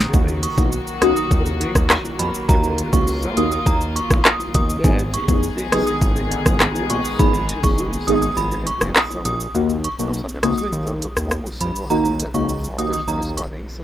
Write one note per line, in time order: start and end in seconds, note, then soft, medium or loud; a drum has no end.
0.00 4.80 D#3 medium
0.13 0.47 D#2 loud
0.13 4.80 F#3 medium
0.13 4.80 A#3 medium
0.13 0.30 A#3 loud
0.13 0.30 D#4 medium
0.13 2.46 F#4 medium
0.13 0.30 F#4 loud
0.13 kick loud
0.13 high bongo medium
0.13 shaker medium
0.28 shaker medium
0.43 0.54 C#6 medium
0.43 closed hi-hat medium
0.43 shaker medium
0.58 0.80 B1 medium
0.58 0.74 A#3 medium
0.58 0.74 D#4 medium
0.58 0.75 F#4 medium
0.58 kick medium
0.58 high bongo medium
0.58 shaker medium
0.72 shaker medium
0.87 shaker medium
1.02 1.13 C#2 loud
1.02 1.18 A#3 medium
1.02 1.19 D#4 medium
1.02 1.19 F#4 medium
1.02 1.13 D#6 medium
1.02 cross-stick loud
1.02 closed hi-hat medium
1.02 low bongo medium
1.02 shaker soft
1.16 1.28 D#6 medium
1.16 shaker medium
1.31 1.65 D#2 loud
1.31 kick loud
1.31 high bongo medium
1.31 shaker medium
1.46 shaker medium
1.61 closed hi-hat medium
1.61 shaker soft
1.75 1.98 D#2 loud
1.75 kick loud
1.75 cross-stick medium
1.75 high bongo medium
1.75 shaker medium
1.90 cross-stick loud
1.90 clap loud
1.90 shaker medium
2.04 high bongo medium
2.04 shaker medium
2.19 2.31 F2 medium
2.19 2.30 B5 medium
2.19 closed hi-hat medium
2.19 low bongo medium
2.19 shaker medium
2.34 shaker medium
2.48 2.83 D#2 loud
2.48 2.65 A#3 medium
2.48 2.66 D#4 medium
2.48 4.82 F4 medium
2.48 2.66 F#4 loud
2.48 2.71 A#5 loud
2.48 kick loud
2.48 high bongo medium
2.48 shaker medium
2.64 shaker medium
2.78 closed hi-hat medium
2.78 shaker medium
2.93 3.27 C#2 medium
2.93 3.09 A#3 medium
2.93 3.10 D#4 medium
2.93 3.10 F#4 medium
2.93 3.04 C#6 medium
2.93 kick medium
2.93 high bongo medium
2.93 shaker medium
3.07 shaker medium
3.22 shaker medium
3.37 3.60 D#2 medium
3.37 3.54 A#3 medium
3.37 3.54 D#4 medium
3.37 3.54 F#4 medium
3.37 3.48 D#6 medium
3.37 closed hi-hat medium
3.37 low bongo medium
3.37 shaker soft
3.52 3.63 D#6 medium
3.52 shaker medium
3.66 4.00 D#2 medium
3.66 3.78 A#5 medium
3.66 kick medium
3.66 high bongo medium
3.66 shaker medium
3.81 shaker medium
3.96 4.07 C#6 medium
3.96 closed hi-hat medium
3.96 shaker medium
4.10 4.22 B1 medium
4.10 kick loud
4.10 cross-stick medium
4.10 high bongo medium
4.10 shaker medium
4.25 4.37 D#6 medium
4.25 cross-stick loud
4.25 clap loud
4.25 shaker medium
4.40 high bongo medium
4.40 shaker medium
4.54 4.77 D#2 loud
4.54 4.66 D#6 medium
4.54 kick loud
4.54 closed hi-hat medium
4.54 low bongo medium
4.54 shaker medium
4.70 shaker medium
4.84 5.18 G#1 loud
4.84 9.51 D#3 medium
4.84 9.51 G#3 medium
4.84 5.01 B3 loud
4.84 9.51 B3 medium
4.84 5.01 D#4 medium
4.84 9.51 G#4 loud
4.84 5.01 G#4 loud
4.84 kick loud
4.84 high bongo medium
4.84 shaker medium
4.99 shaker medium
5.14 5.25 C#6 medium
5.14 closed hi-hat medium
5.14 shaker medium
5.28 5.51 F1 medium
5.28 5.45 B3 medium
5.28 5.45 D#4 medium
5.28 5.45 G#4 medium
5.28 kick medium
5.28 high bongo medium
5.28 shaker medium
5.43 shaker medium
5.58 shaker medium
5.72 5.84 F#1 loud
5.72 5.89 B3 medium
5.72 5.89 D#4 medium
5.72 5.89 G#4 medium
5.72 5.84 D#6 medium
5.72 cross-stick loud
5.72 closed hi-hat medium
5.72 low bongo medium
5.72 shaker soft
5.87 5.98 D#6 medium
5.87 shaker medium
6.01 6.35 G#1 loud
6.01 kick medium
6.01 high bongo medium
6.01 shaker medium
6.16 shaker medium
6.32 closed hi-hat medium
6.32 shaker medium
6.46 6.68 G#1 medium
6.46 kick medium
6.46 cross-stick medium
6.46 high bongo medium
6.46 shaker medium
6.60 cross-stick loud
6.60 clap loud
6.60 shaker medium
6.75 high bongo medium
6.75 shaker medium
6.90 7.01 A#1 medium
6.90 7.01 C#6 medium
6.90 closed hi-hat medium
6.90 low bongo medium
6.90 shaker medium
7.05 shaker medium
7.19 7.53 G#1 loud
7.19 7.36 B3 loud
7.19 7.36 D#4 medium
7.19 7.36 G#4 loud
7.19 7.42 B5 loud
7.19 kick loud
7.19 high bongo medium
7.19 shaker medium
7.34 shaker medium
7.49 closed hi-hat medium
7.49 shaker medium
7.63 7.97 F#1 medium
7.63 7.80 B3 medium
7.63 7.80 D#4 medium
7.63 7.80 G#4 medium
7.63 7.75 C#6 medium
7.63 kick medium
7.63 high bongo medium
7.63 shaker medium
7.78 shaker medium
7.93 shaker medium
8.07 8.30 G#1 medium
8.07 8.24 B3 medium
8.07 8.24 D#4 medium
8.07 8.25 G#4 medium
8.07 8.19 D#6 medium
8.07 closed hi-hat medium
8.07 low bongo medium
8.07 shaker soft
8.22 8.33 D#6 medium
8.22 shaker medium
8.37 8.71 G#1 medium
8.37 8.48 B5 medium
8.37 high bongo medium
8.37 shaker medium
8.51 shaker medium
8.67 8.78 C#6 medium
8.67 closed hi-hat medium
8.67 shaker medium
8.81 8.92 F1 loud
8.81 cross-stick medium
8.81 high bongo medium
8.81 shaker medium
8.96 9.07 D#6 medium
8.96 cross-stick loud
8.96 clap medium
8.96 shaker medium
9.11 high bongo medium
9.11 shaker soft
9.25 9.48 A#1 medium
9.25 9.37 D#6 medium
9.25 closed hi-hat medium
9.25 low bongo medium
9.25 shaker medium
9.40 shaker medium
9.54 9.88 D#2 loud
9.54 9.71 A#3 medium
9.54 9.72 D#4 medium
9.54 9.72 F#4 loud
9.54 shaker medium
9.70 shaker medium
9.84 9.96 C#6 medium
9.84 closed hi-hat medium
9.84 shaker medium
9.99 10.21 B1 medium
9.99 10.15 A#3 medium
9.99 10.16 D#4 medium
9.99 10.16 F#4 medium
9.99 shaker medium
10.14 shaker medium
10.29 shaker medium
10.43 10.54 C#2 medium
10.43 10.60 A#3 medium
10.43 10.60 D#4 medium
10.43 10.60 F#4 medium
10.43 10.54 D#6 medium
10.43 cross-stick loud
10.43 closed hi-hat medium
10.43 shaker soft
10.58 10.69 D#6 medium
10.58 shaker medium
10.72 11.06 D#2 medium
10.72 shaker medium
10.87 shaker soft
11.02 closed hi-hat medium
11.02 shaker soft
11.17 11.39 D#2 loud
11.17 cross-stick medium
11.17 shaker medium
11.31 cross-stick loud
11.31 shaker medium
11.46 shaker medium
11.61 11.72 F2 medium
11.61 11.72 B5 medium
11.61 closed hi-hat medium
11.61 shaker medium
11.76 shaker medium
11.90 12.24 D#2 loud
11.90 12.07 A#3 medium
11.90 12.07 D#4 medium
11.90 12.07 F#4 loud
11.90 12.13 A#5 loud
11.90 shaker medium
12.05 shaker medium
12.20 closed hi-hat medium
12.20 shaker medium
12.34 12.68 C#2 medium
12.34 12.51 A#3 medium
12.34 12.51 D#4 medium
12.34 12.51 F#4 medium
12.34 12.46 C#6 medium
12.34 shaker medium
12.49 shaker medium
12.64 shaker medium
12.78 13.01 D#2 medium
12.78 12.95 A#3 medium
12.78 12.95 D#4 medium
12.78 12.95 F#4 medium
12.78 12.90 D#6 medium
12.78 closed hi-hat medium
12.78 shaker soft
12.93 13.04 D#6 medium
12.93 shaker medium
13.08 13.41 D#2 loud
13.08 13.19 A#5 medium
13.08 shaker medium
13.22 shaker medium
13.37 13.43 C#6 medium
13.37 closed hi-hat medium
13.37 shaker medium